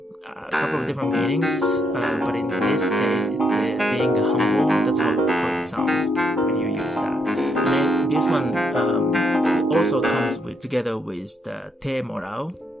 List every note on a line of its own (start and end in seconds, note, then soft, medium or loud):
0.53 0.90 D#2 loud
1.02 1.37 C#4 medium
1.02 1.37 F4 medium
1.02 1.37 F#4 medium
1.02 1.37 A#4 medium
1.12 1.27 A#2 medium
1.42 1.57 D#3 medium
1.61 1.96 C#4 loud
1.61 1.96 F4 medium
1.61 1.97 F#4 medium
1.61 1.97 A#4 loud
2.01 2.23 D#2 medium
2.21 2.56 C#4 medium
2.21 2.56 F4 medium
2.21 2.56 F#4 medium
2.21 2.56 A#4 medium
2.51 2.58 F#2 medium
2.60 2.75 G#2 medium
2.60 3.20 C4 loud
2.60 3.20 D#4 medium
2.60 3.20 F#4 medium
2.60 3.20 A#4 loud
2.80 2.88 F#2 medium
2.90 3.27 G#2 loud
3.40 3.74 C4 medium
3.40 3.75 D#4 medium
3.40 3.75 F#4 medium
3.40 3.75 G#4 loud
3.50 3.64 G#2 medium
3.79 3.94 G#3 medium
3.79 4.07 D#5 medium
3.99 4.34 C4 medium
3.99 4.34 D#4 medium
3.99 4.34 F#4 loud
3.99 4.34 A#4 loud
4.09 4.28 F#5 medium
4.29 4.66 G#5 medium
4.39 4.61 G#2 medium
4.59 4.93 C4 medium
4.59 4.94 D#4 medium
4.59 4.94 F#4 medium
4.59 4.94 G#4 medium
4.69 4.83 G#2 loud
4.69 5.24 C6 medium
4.99 5.13 D#2 medium
5.18 5.28 C4 medium
5.18 5.28 D#4 medium
5.18 5.28 F#4 medium
5.18 5.28 A#4 loud
5.28 5.65 F2 loud
5.77 6.12 C4 loud
5.77 6.12 D#4 medium
5.77 6.13 F4 medium
5.77 6.13 G#4 loud
5.88 6.02 D#3 medium
6.17 6.32 F3 medium
6.37 6.72 C4 loud
6.37 6.72 D#4 medium
6.37 6.72 F4 medium
6.37 6.72 A#4 loud
6.77 6.99 F2 medium
6.96 7.31 C4 medium
6.96 7.31 D#4 medium
6.96 7.31 F4 medium
6.96 7.31 G#4 medium
7.26 7.33 G#2 medium
7.36 7.51 C#2 medium
7.55 7.63 D#2 medium
7.55 7.90 C4 medium
7.55 7.91 D#4 medium
7.55 7.91 F4 medium
7.55 7.91 G#4 loud
7.66 8.02 F2 loud
8.15 8.50 C4 medium
8.15 8.50 D#4 medium
8.15 8.50 F4 medium
8.15 8.50 G#4 loud
8.25 8.40 F2 medium
8.55 8.70 F3 medium
8.74 9.09 C4 loud
8.74 9.09 D#4 medium
8.74 9.10 F4 medium
8.74 9.10 G#4 loud
9.14 9.36 F3 medium
9.34 9.69 C4 medium
9.34 9.44 D#4 medium
9.34 9.44 F4 medium
9.34 9.44 G#4 medium
9.44 9.59 F2 medium
9.44 9.73 F4 medium
9.44 9.72 A#4 medium
9.74 9.88 G#2 medium
9.74 9.93 F4 medium
9.74 9.92 C5 medium
9.94 10.22 D#4 soft
9.94 10.03 G#4 medium
10.03 10.31 A#2 loud
10.03 10.31 C4 medium
10.03 10.31 C#4 medium
10.03 10.31 F4 medium
10.03 10.31 G#4 medium